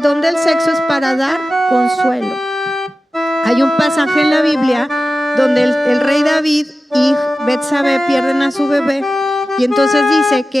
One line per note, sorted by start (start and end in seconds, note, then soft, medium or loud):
0.00 0.30 D4 medium
0.00 0.30 D5 medium
0.33 0.99 E4 medium
0.33 0.98 E5 medium
1.04 1.15 F#4 medium
1.04 1.14 F#5 medium
1.27 1.48 E4 medium
1.27 1.50 E5 medium
1.50 1.93 F#4 medium
1.50 1.93 F#5 medium
1.97 2.07 F#4 medium
1.97 2.08 F#5 medium
2.21 2.86 G4 medium
2.21 2.86 G5 medium
3.14 3.57 E4 medium
3.14 3.57 E5 medium
3.59 4.03 E4 medium
3.59 4.02 E5 medium
4.06 4.28 F#4 medium
4.06 4.30 F#5 loud
4.30 4.52 D4 medium
4.30 4.52 D5 medium
4.54 4.76 C4 medium
4.54 4.77 C5 medium
4.77 4.82 D4 medium
4.77 4.82 D5 medium
4.89 6.37 D4 medium
4.89 6.37 D5 medium
6.92 7.33 D4 medium
6.92 7.37 D5 medium
7.38 7.80 D4 medium
7.38 7.80 D5 medium
7.82 8.48 F4 medium
7.82 8.49 F5 medium
8.55 8.75 G4 medium
8.55 8.76 G5 medium
8.77 8.87 E4 medium
8.77 8.89 E5 medium
9.01 9.43 G4 medium
9.01 9.44 G5 medium
9.48 9.58 G4 medium
9.48 9.59 G5 loud
9.71 10.36 G#4 medium
9.71 10.36 G#5 loud